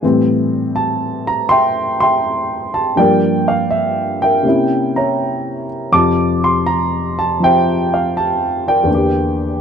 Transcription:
0.02 2.97 A2 medium
0.02 2.97 E3 medium
0.02 2.98 G3 medium
0.02 2.98 C4 medium
0.76 1.28 A5 medium
1.27 1.51 A#5 medium
1.49 2.01 E5 medium
1.49 2.01 G5 medium
1.49 1.99 C6 loud
2.00 2.94 E5 medium
2.00 2.95 G5 medium
2.00 2.70 C6 medium
2.74 2.79 A5 medium
2.96 4.44 G2 medium
2.96 4.45 F3 soft
2.96 4.46 G3 soft
2.96 4.43 A#3 medium
2.96 4.22 A#4 medium
2.96 4.42 D5 medium
2.96 3.44 G5 medium
3.48 3.53 F5 medium
3.71 4.22 E5 medium
4.22 5.66 A#4 medium
4.22 4.95 E5 medium
4.22 4.92 G5 medium
4.43 5.91 C3 medium
4.43 5.92 A#3 soft
4.43 5.93 C#4 soft
4.48 5.94 E4 medium
4.96 5.89 C#5 medium
4.96 5.89 E5 soft
4.96 5.65 A#5 medium
5.92 8.87 F2 soft
5.92 8.88 C3 soft
5.92 7.17 A5 medium
5.92 6.39 D6 medium
5.98 7.42 F4 soft
6.44 6.67 C6 medium
6.66 7.18 A#5 medium
7.19 7.42 A5 medium
7.40 8.87 F3 soft
7.40 8.88 C4 soft
7.40 8.89 F4 soft
7.40 8.85 C5 medium
7.40 8.85 E5 medium
7.44 7.89 G5 medium
7.94 8.14 F5 medium
8.17 8.28 A5 medium
8.68 9.61 A#4 soft
8.68 9.61 D5 soft
8.68 9.61 G5 medium
8.83 9.61 E2 medium
8.83 9.61 D3 soft
8.90 9.61 A#3 medium
8.90 9.61 G4 medium

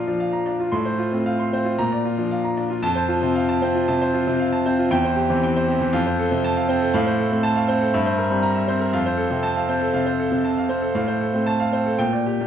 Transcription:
0.00 0.75 A#2 medium
0.00 0.07 F3 medium
0.00 0.07 D4 medium
0.00 0.60 F4 medium
0.00 0.46 D5 medium
0.00 0.20 F5 medium
0.00 0.33 A#5 medium
0.07 0.27 F3 medium
0.07 0.28 D4 medium
0.20 0.41 F5 medium
0.33 0.54 A#5 medium
0.46 0.67 D4 medium
0.46 0.67 D5 medium
0.60 0.72 F4 medium
0.72 1.75 A2 medium
0.72 0.93 C6 medium
0.85 1.06 C5 medium
0.98 1.20 F4 medium
1.12 1.33 A3 medium
1.12 1.33 C4 medium
1.26 1.47 F5 medium
1.39 1.60 C6 medium
1.53 1.73 C4 medium
1.53 1.73 C5 medium
1.65 1.78 F4 medium
1.78 2.80 A#2 medium
1.78 1.99 A#5 medium
1.92 2.13 D5 medium
2.05 2.26 F4 medium
2.17 2.39 F3 medium
2.17 2.39 D4 medium
2.31 2.52 F5 medium
2.44 2.65 A#5 medium
2.57 2.78 D4 medium
2.57 2.78 D5 medium
2.70 2.83 F4 medium
2.82 3.85 F2 medium
2.82 3.04 A5 loud
2.95 3.17 C5 medium
3.08 3.30 F4 medium
3.21 3.43 C3 medium
3.21 3.43 C4 medium
3.35 3.57 F5 medium
3.49 3.70 A5 medium
3.62 3.83 C4 medium
3.62 3.83 C5 medium
3.75 3.96 F4 medium
3.88 4.09 C3 medium
3.88 4.09 A5 medium
4.02 4.22 C5 medium
4.14 4.35 F4 medium
4.27 4.48 C3 medium
4.27 4.48 C4 medium
4.40 4.61 F5 medium
4.53 4.73 A5 medium
4.66 4.87 C4 medium
4.66 4.86 C5 medium
4.79 4.92 F4 medium
4.91 5.90 E2 medium
4.91 5.12 G5 loud
5.05 5.25 C5 medium
5.16 5.37 G4 medium
5.30 5.50 E3 medium
5.30 5.51 C4 medium
5.43 5.63 G5 medium
5.56 5.76 C5 medium
5.68 5.88 C4 medium
5.68 5.88 G4 medium
5.81 5.93 E3 medium
5.93 6.90 F2 medium
5.93 6.13 F5 medium
6.06 6.26 C5 medium
6.19 6.39 A4 medium
6.31 6.51 C3 medium
6.31 6.51 C4 medium
6.44 6.64 A5 medium
6.56 6.76 F5 medium
6.69 6.89 C4 medium
6.69 6.89 C5 medium
6.81 6.94 A4 medium
6.94 7.91 A2 loud
6.94 7.14 F5 medium
7.06 7.27 C5 medium
7.18 7.39 A4 medium
7.31 7.51 A3 medium
7.31 7.52 C4 medium
7.43 7.64 A5 loud
7.56 7.76 F5 medium
7.68 7.89 C4 medium
7.68 7.89 C5 medium
7.81 7.94 A4 medium
7.94 8.91 G2 medium
7.94 8.14 E5 medium
8.06 8.26 C5 medium
8.18 8.38 A#4 medium
8.30 8.51 G3 medium
8.30 8.51 C4 medium
8.43 8.63 A#5 medium
8.55 8.76 E5 medium
8.68 8.88 C4 medium
8.68 8.88 C5 medium
8.80 8.93 A#4 medium
8.93 9.91 F2 medium
8.93 9.14 F5 medium
9.06 9.26 C5 medium
9.17 9.38 A4 medium
9.30 9.51 C3 medium
9.30 9.51 C4 medium
9.43 9.64 A5 medium
9.56 9.77 F5 medium
9.69 9.89 C4 medium
9.69 9.89 C5 medium
9.81 10.02 A4 medium
9.94 10.14 C3 medium
9.94 10.14 F5 medium
10.06 10.27 C5 medium
10.19 10.40 A4 medium
10.32 10.52 C3 medium
10.32 10.52 C4 medium
10.44 10.65 A5 medium
10.58 10.78 F5 medium
10.69 10.90 C4 medium
10.69 10.90 C5 medium
10.82 10.95 A4 medium
10.95 11.96 A2 medium
10.95 11.16 F5 medium
11.08 11.28 C5 medium
11.21 11.42 A4 medium
11.34 11.55 A3 medium
11.34 11.55 C4 medium
11.46 11.67 A5 medium
11.60 11.81 F5 medium
11.73 11.94 C4 medium
11.73 11.94 C5 medium
11.86 12.00 A4 medium
11.98 12.46 A#2 medium
11.98 12.21 G5 medium
12.13 12.35 D5 medium
12.26 12.46 G4 medium
12.40 12.46 A#3 medium
12.40 12.46 D4 soft

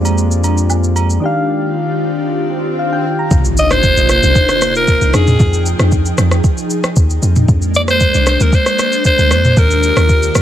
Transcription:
0.00 1.18 F2 medium
0.00 0.91 F3 medium
0.00 1.20 G#3 medium
0.00 1.20 A#3 medium
0.00 1.20 D4 medium
0.00 0.92 F4 medium
0.00 0.92 G4 medium
0.00 0.93 G#4 medium
0.00 0.93 C5 medium
0.00 0.94 D5 medium
0.05 high agogo medium
0.05 shaker medium
0.18 shaker medium
0.31 shaker medium
0.44 high agogo medium
0.44 shaker medium
0.58 shaker soft
0.70 low woodblock medium
0.70 shaker medium
0.84 shaker soft
0.96 high agogo medium
0.96 shaker medium
1.10 shaker soft
1.20 3.26 D#3 medium
1.20 3.29 D#3 medium
1.20 3.27 D4 medium
1.20 3.29 D4 medium
1.20 3.29 F4 medium
1.20 3.29 G4 medium
1.20 3.28 G4 medium
1.20 swell medium
1.25 2.52 F5 medium
2.79 2.92 F5 medium
2.93 3.17 G5 medium
3.19 3.44 A#5 medium
3.31 3.94 C2 loud
3.31 5.12 C3 medium
3.31 5.12 A#3 medium
3.31 5.12 D4 medium
3.31 7.18 D#4 medium
3.31 5.12 F4 medium
3.31 kick loud
3.31 impact medium
3.31 shaker medium
3.45 shaker medium
3.57 3.74 D#5 loud
3.57 shaker medium
3.71 4.10 C5 loud
3.71 cross-stick loud
3.71 shaker medium
3.83 kick loud
3.83 shaker medium
3.97 4.20 A#1 medium
3.97 shaker medium
4.09 4.72 C5 loud
4.09 cross-stick loud
4.09 shaker loud
4.23 4.34 C2 loud
4.23 shaker medium
4.35 kick loud
4.35 shaker medium
4.49 cross-stick medium
4.49 shaker medium
4.62 cross-stick loud
4.62 shaker loud
4.75 5.17 A#4 loud
4.75 shaker medium
4.88 kick loud
4.88 shaker medium
5.01 5.12 C2 medium
5.01 shaker medium
5.14 5.37 F2 loud
5.14 7.20 F3 medium
5.14 7.20 G#4 medium
5.14 5.67 G#4 medium
5.14 7.20 G5 medium
5.14 cross-stick loud
5.14 shaker medium
5.27 mid tom loud
5.27 shaker medium
5.40 5.74 F2 loud
5.40 kick loud
5.40 shaker medium
5.53 shaker medium
5.66 shaker medium
5.79 6.13 F2 loud
5.79 cross-stick loud
5.79 shaker medium
5.92 kick loud
5.92 shaker medium
6.06 shaker medium
6.18 6.41 F2 loud
6.18 cross-stick loud
6.18 shaker loud
6.31 cross-stick medium
6.31 shaker medium
6.44 kick loud
6.44 shaker medium
6.58 shaker medium
6.70 shaker loud
6.84 cross-stick loud
6.84 shaker medium
6.96 7.19 D#2 loud
6.96 kick loud
6.96 shaker medium
7.10 shaker medium
7.22 7.45 F2 loud
7.22 9.55 G#3 medium
7.22 9.55 A#3 medium
7.22 10.41 D4 medium
7.22 shaker medium
7.36 mid tom loud
7.36 shaker soft
7.48 8.11 F2 loud
7.48 kick loud
7.48 shaker medium
7.62 shaker medium
7.75 7.82 D5 loud
7.75 shaker medium
7.88 8.25 C5 loud
7.88 cross-stick loud
7.88 shaker medium
8.00 kick medium
8.00 shaker medium
8.14 8.37 C2 medium
8.14 shaker medium
8.27 8.43 C5 loud
8.27 cross-stick loud
8.27 shaker loud
8.40 8.51 D2 loud
8.40 8.56 A#4 medium
8.40 shaker medium
8.53 9.06 C5 loud
8.53 kick loud
8.53 shaker medium
8.66 cross-stick medium
8.66 shaker medium
8.79 cross-stick loud
8.79 shaker loud
8.92 shaker medium
9.05 9.60 C5 loud
9.05 kick medium
9.05 shaker medium
9.19 9.33 D2 medium
9.19 shaker medium
9.31 9.54 F2 loud
9.31 cross-stick loud
9.31 shaker medium
9.45 mid tom loud
9.45 shaker medium
9.57 9.92 D#2 loud
9.57 10.41 D#3 medium
9.57 10.41 F4 medium
9.57 10.41 G4 medium
9.57 10.41 A#4 medium
9.57 kick loud
9.57 shaker medium
9.71 shaker medium
9.83 shaker medium
9.97 10.30 D#2 loud
9.97 cross-stick loud
9.97 shaker medium
10.09 kick medium
10.09 shaker medium
10.23 shaker medium
10.35 10.41 D#2 loud
10.35 cross-stick loud
10.35 shaker loud

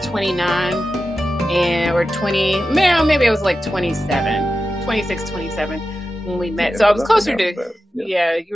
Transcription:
0.00 1.11 G1 medium
0.00 0.46 D3 medium
0.00 0.48 A3 medium
0.00 0.48 C4 medium
0.00 0.28 A#4 medium
0.00 0.28 D5 loud
0.00 0.24 A5 medium
0.00 high conga soft
0.00 claves medium
0.04 0.48 F#4 medium
0.25 0.50 C5 medium
0.25 0.47 D5 medium
0.25 high conga soft
0.48 0.70 D3 medium
0.48 0.70 G3 medium
0.48 0.71 A#3 medium
0.48 0.92 D4 medium
0.48 0.70 D4 medium
0.48 0.70 A4 medium
0.48 0.71 D5 medium
0.48 high bongo medium
0.48 high conga soft
0.71 0.94 A#3 soft
0.71 0.94 D4 medium
0.71 0.93 A4 medium
0.71 1.18 D#5 loud
0.71 high bongo soft
0.71 high conga soft
0.71 claves medium
0.94 1.16 D3 medium
0.94 1.16 G3 medium
0.94 1.16 A#3 medium
0.94 1.16 D4 medium
0.94 1.38 G4 medium
0.94 1.15 A4 medium
0.94 high bongo medium
0.94 high conga loud
1.16 1.81 D2 loud
1.16 1.38 A#3 soft
1.16 1.39 D4 soft
1.16 1.38 A4 medium
1.16 1.40 D5 loud
1.16 high bongo soft
1.16 high conga soft
1.39 1.54 C5 medium
1.39 1.61 D5 medium
1.39 muted steel-string acoustic guitar stroke medium
1.39 high bongo medium
1.39 high conga soft
1.39 low conga medium
1.39 claves medium
1.55 1.62 C5 medium
1.61 1.84 A#3 soft
1.61 1.84 D4 soft
1.61 1.84 A4 medium
1.61 2.09 A#4 medium
1.61 2.07 A5 medium
1.61 high bongo soft
1.61 high conga soft
1.84 2.92 D2 medium
1.84 2.29 D3 medium
1.84 2.29 G3 medium
1.84 2.29 A#3 medium
1.84 2.30 D4 medium
1.84 2.30 A4 medium
1.84 high bongo soft
1.84 low bongo medium
1.84 high conga soft
2.08 2.50 C5 medium
2.08 2.52 D5 medium
2.08 high conga soft
2.30 2.52 D3 medium
2.30 2.53 A3 medium
2.30 2.52 C4 medium
2.30 2.52 F#4 medium
2.30 high bongo medium
2.30 high conga soft
2.30 claves medium
2.53 2.75 A3 soft
2.53 2.75 C4 medium
2.53 2.75 F#4 medium
2.53 2.75 A4 medium
2.53 2.76 D5 medium
2.53 high bongo soft
2.53 high conga soft
2.75 2.98 D3 medium
2.75 2.98 A3 medium
2.75 2.98 C4 medium
2.75 2.98 F#4 medium
2.75 2.97 F#4 medium
2.75 2.97 D#5 loud
2.75 high bongo medium
2.75 high conga medium
2.98 3.63 D2 medium
2.98 3.21 A3 soft
2.98 3.21 C4 soft
2.98 3.20 F#4 medium
2.98 3.43 D5 medium
2.98 3.86 D5 medium
2.98 high bongo soft
2.98 high conga soft
2.98 claves medium
3.21 muted steel-string acoustic guitar stroke medium
3.21 high bongo medium
3.21 high conga soft
3.43 3.65 A3 soft
3.43 3.66 C4 soft
3.43 3.66 F#4 medium
3.43 3.88 A4 medium
3.43 high bongo soft
3.43 high conga soft
3.65 4.06 G1 loud
3.65 4.10 D3 medium
3.65 4.11 A3 medium
3.65 4.11 C4 medium
3.65 4.11 F#4 medium
3.65 high bongo soft
3.65 low bongo medium
3.65 high conga soft
3.65 claves medium
3.88 4.11 D5 medium
3.88 high conga soft
4.10 7.30 G1 medium
4.10 7.60 G2 medium
4.10 7.61 D3 medium
4.10 7.30 G3 medium
4.10 7.61 G3 medium
4.10 7.62 A#3 medium
4.10 7.30 D4 medium
4.10 7.62 D4 medium
4.10 7.31 G4 medium
4.10 7.31 A#4 loud
4.10 7.31 G5 medium
4.10 low bongo loud
4.10 low conga loud
4.10 claves loud

